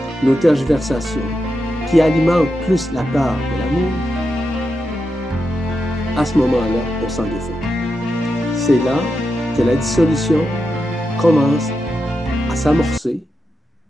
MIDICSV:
0, 0, Header, 1, 5, 480
1, 0, Start_track
1, 0, Key_signature, -2, "major"
1, 0, Tempo, 772201
1, 418, Time_signature, 6, 3, 24, 8
1, 8067, End_track
2, 0, Start_track
2, 0, Title_t, "String section"
2, 0, Program_c, 0, 48
2, 0, Note_on_c, 0, 65, 69
2, 0, Note_on_c, 0, 70, 59
2, 0, Note_on_c, 0, 74, 59
2, 0, Note_on_c, 0, 82, 79
2, 397, Note_off_c, 0, 70, 0
2, 399, Note_off_c, 0, 74, 0
2, 399, Note_off_c, 0, 82, 0
2, 417, Note_on_c, 0, 69, 62
2, 419, Note_on_c, 0, 81, 76
2, 423, Note_on_c, 0, 72, 61
2, 1829, Note_off_c, 0, 65, 0
2, 1845, Note_off_c, 0, 69, 0
2, 1846, Note_off_c, 0, 81, 0
2, 1858, Note_on_c, 0, 79, 83
2, 1860, Note_on_c, 0, 67, 67
2, 1861, Note_on_c, 0, 63, 73
2, 3286, Note_off_c, 0, 79, 0
2, 3287, Note_off_c, 0, 63, 0
2, 3287, Note_off_c, 0, 67, 0
2, 3291, Note_on_c, 0, 81, 85
2, 3293, Note_on_c, 0, 65, 79
2, 3295, Note_on_c, 0, 69, 72
2, 4719, Note_off_c, 0, 72, 0
2, 4722, Note_off_c, 0, 81, 0
2, 4723, Note_off_c, 0, 65, 0
2, 4724, Note_off_c, 0, 69, 0
2, 4740, Note_on_c, 0, 82, 92
2, 4743, Note_on_c, 0, 65, 72
2, 4743, Note_on_c, 0, 74, 71
2, 6166, Note_off_c, 0, 82, 0
2, 6167, Note_off_c, 0, 74, 0
2, 6192, Note_on_c, 0, 81, 86
2, 6193, Note_on_c, 0, 69, 74
2, 6194, Note_on_c, 0, 72, 73
2, 7596, Note_off_c, 0, 65, 0
2, 7611, Note_off_c, 0, 81, 0
2, 7612, Note_off_c, 0, 69, 0
2, 7613, Note_on_c, 0, 67, 75
2, 7613, Note_on_c, 0, 79, 93
2, 7614, Note_on_c, 0, 51, 89
2, 8067, Note_off_c, 0, 51, 0
2, 8067, Note_off_c, 0, 67, 0
2, 8067, Note_off_c, 0, 72, 0
2, 8067, Note_off_c, 0, 79, 0
2, 8067, End_track
3, 0, Start_track
3, 0, Title_t, "Cello"
3, 0, Program_c, 1, 42
3, 193, Note_on_c, 1, 55, 67
3, 410, Note_off_c, 1, 55, 0
3, 445, Note_on_c, 1, 57, 80
3, 656, Note_off_c, 1, 57, 0
3, 681, Note_on_c, 1, 57, 83
3, 918, Note_on_c, 1, 58, 82
3, 927, Note_off_c, 1, 57, 0
3, 1160, Note_on_c, 1, 60, 103
3, 1169, Note_off_c, 1, 58, 0
3, 1690, Note_off_c, 1, 60, 0
3, 1881, Note_on_c, 1, 58, 85
3, 2113, Note_on_c, 1, 60, 90
3, 2123, Note_off_c, 1, 58, 0
3, 2365, Note_on_c, 1, 58, 93
3, 2375, Note_off_c, 1, 60, 0
3, 3018, Note_off_c, 1, 58, 0
3, 3022, Note_on_c, 1, 57, 53
3, 3071, Note_on_c, 1, 55, 71
3, 3081, Note_off_c, 1, 57, 0
3, 3314, Note_on_c, 1, 57, 88
3, 3324, Note_off_c, 1, 55, 0
3, 4022, Note_off_c, 1, 57, 0
3, 4025, Note_on_c, 1, 57, 83
3, 4539, Note_off_c, 1, 57, 0
3, 4736, Note_on_c, 1, 58, 103
3, 4962, Note_off_c, 1, 58, 0
3, 4995, Note_on_c, 1, 58, 90
3, 5236, Note_on_c, 1, 62, 92
3, 5245, Note_off_c, 1, 58, 0
3, 5468, Note_on_c, 1, 60, 106
3, 5477, Note_off_c, 1, 62, 0
3, 5704, Note_on_c, 1, 58, 92
3, 5713, Note_off_c, 1, 60, 0
3, 5943, Note_off_c, 1, 58, 0
3, 5951, Note_on_c, 1, 57, 93
3, 6421, Note_on_c, 1, 55, 93
3, 6430, Note_off_c, 1, 57, 0
3, 6672, Note_on_c, 1, 53, 83
3, 6681, Note_off_c, 1, 55, 0
3, 6903, Note_off_c, 1, 53, 0
3, 6907, Note_on_c, 1, 57, 101
3, 7419, Note_off_c, 1, 57, 0
3, 7628, Note_on_c, 1, 58, 101
3, 7847, Note_off_c, 1, 58, 0
3, 7864, Note_on_c, 1, 58, 101
3, 8067, Note_off_c, 1, 58, 0
3, 8067, End_track
4, 0, Start_track
4, 0, Title_t, "Clean electric guitar"
4, 0, Program_c, 2, 27
4, 0, Note_on_c, 2, 46, 59
4, 0, Note_on_c, 2, 53, 67
4, 0, Note_on_c, 2, 58, 51
4, 0, Note_on_c, 2, 65, 54
4, 51, Note_on_c, 2, 62, 46
4, 159, Note_off_c, 2, 58, 0
4, 166, Note_on_c, 2, 58, 52
4, 424, Note_off_c, 2, 46, 0
4, 436, Note_off_c, 2, 53, 0
4, 461, Note_off_c, 2, 58, 0
4, 463, Note_off_c, 2, 62, 0
4, 651, Note_on_c, 2, 57, 52
4, 895, Note_on_c, 2, 60, 49
4, 1123, Note_off_c, 2, 65, 0
4, 1126, Note_on_c, 2, 65, 57
4, 1364, Note_off_c, 2, 60, 0
4, 1367, Note_on_c, 2, 60, 48
4, 1605, Note_off_c, 2, 57, 0
4, 1612, Note_on_c, 2, 57, 54
4, 1856, Note_on_c, 2, 48, 68
4, 1902, Note_off_c, 2, 65, 0
4, 1905, Note_off_c, 2, 57, 0
4, 2097, Note_on_c, 2, 55, 56
4, 2341, Note_off_c, 2, 60, 0
4, 2344, Note_on_c, 2, 60, 55
4, 2585, Note_on_c, 2, 63, 62
4, 2820, Note_off_c, 2, 60, 0
4, 2822, Note_on_c, 2, 60, 52
4, 3050, Note_off_c, 2, 55, 0
4, 3058, Note_on_c, 2, 55, 56
4, 3299, Note_off_c, 2, 48, 0
4, 3306, Note_on_c, 2, 41, 77
4, 3348, Note_off_c, 2, 55, 0
4, 3352, Note_off_c, 2, 63, 0
4, 3538, Note_on_c, 2, 53, 52
4, 3771, Note_off_c, 2, 60, 0
4, 3774, Note_on_c, 2, 57, 55
4, 4014, Note_on_c, 2, 60, 58
4, 4255, Note_off_c, 2, 57, 0
4, 4262, Note_on_c, 2, 57, 53
4, 4503, Note_off_c, 2, 53, 0
4, 4506, Note_on_c, 2, 53, 57
4, 4744, Note_off_c, 2, 41, 0
4, 4748, Note_on_c, 2, 46, 72
4, 4786, Note_off_c, 2, 60, 0
4, 4790, Note_off_c, 2, 57, 0
4, 4858, Note_off_c, 2, 53, 0
4, 4860, Note_on_c, 2, 53, 62
4, 4984, Note_on_c, 2, 58, 55
4, 5106, Note_on_c, 2, 62, 53
4, 5223, Note_off_c, 2, 58, 0
4, 5230, Note_on_c, 2, 58, 57
4, 5340, Note_off_c, 2, 62, 0
4, 5347, Note_on_c, 2, 62, 62
4, 5456, Note_off_c, 2, 46, 0
4, 5464, Note_on_c, 2, 46, 75
4, 5589, Note_off_c, 2, 53, 0
4, 5591, Note_on_c, 2, 53, 61
4, 5703, Note_off_c, 2, 58, 0
4, 5710, Note_on_c, 2, 58, 54
4, 5816, Note_off_c, 2, 62, 0
4, 5823, Note_on_c, 2, 62, 67
4, 5946, Note_off_c, 2, 58, 0
4, 6058, Note_off_c, 2, 62, 0
4, 6065, Note_on_c, 2, 62, 55
4, 6182, Note_off_c, 2, 46, 0
4, 6183, Note_on_c, 2, 45, 75
4, 6231, Note_off_c, 2, 62, 0
4, 6303, Note_off_c, 2, 53, 0
4, 6306, Note_on_c, 2, 57, 59
4, 6430, Note_on_c, 2, 60, 59
4, 6545, Note_on_c, 2, 65, 55
4, 6672, Note_off_c, 2, 60, 0
4, 6675, Note_on_c, 2, 60, 62
4, 6776, Note_off_c, 2, 65, 0
4, 6784, Note_on_c, 2, 65, 63
4, 6892, Note_off_c, 2, 45, 0
4, 6899, Note_on_c, 2, 45, 78
4, 7010, Note_off_c, 2, 57, 0
4, 7017, Note_on_c, 2, 57, 60
4, 7137, Note_off_c, 2, 60, 0
4, 7140, Note_on_c, 2, 60, 57
4, 7256, Note_off_c, 2, 65, 0
4, 7263, Note_on_c, 2, 65, 69
4, 7383, Note_off_c, 2, 60, 0
4, 7385, Note_on_c, 2, 60, 60
4, 7499, Note_off_c, 2, 65, 0
4, 7507, Note_on_c, 2, 65, 60
4, 7624, Note_on_c, 2, 48, 75
4, 7666, Note_off_c, 2, 57, 0
4, 7667, Note_off_c, 2, 45, 0
4, 7671, Note_off_c, 2, 65, 0
4, 7752, Note_on_c, 2, 55, 58
4, 7870, Note_off_c, 2, 60, 0
4, 7873, Note_on_c, 2, 60, 57
4, 7987, Note_on_c, 2, 63, 58
4, 8067, Note_off_c, 2, 48, 0
4, 8067, Note_off_c, 2, 55, 0
4, 8067, Note_off_c, 2, 60, 0
4, 8067, Note_off_c, 2, 63, 0
4, 8067, End_track
5, 0, Start_track
5, 0, Title_t, "Upright bass"
5, 0, Program_c, 3, 32
5, 0, Note_on_c, 3, 34, 79
5, 391, Note_off_c, 3, 34, 0
5, 413, Note_on_c, 3, 33, 96
5, 1833, Note_off_c, 3, 33, 0
5, 1856, Note_on_c, 3, 36, 92
5, 3274, Note_off_c, 3, 36, 0
5, 3297, Note_on_c, 3, 29, 88
5, 4714, Note_off_c, 3, 29, 0
5, 4743, Note_on_c, 3, 34, 99
5, 5917, Note_off_c, 3, 34, 0
5, 5942, Note_on_c, 3, 31, 80
5, 6167, Note_off_c, 3, 31, 0
5, 6181, Note_on_c, 3, 33, 94
5, 7355, Note_off_c, 3, 33, 0
5, 7377, Note_on_c, 3, 34, 81
5, 7604, Note_off_c, 3, 34, 0
5, 7617, Note_on_c, 3, 36, 100
5, 8067, Note_off_c, 3, 36, 0
5, 8067, End_track
0, 0, End_of_file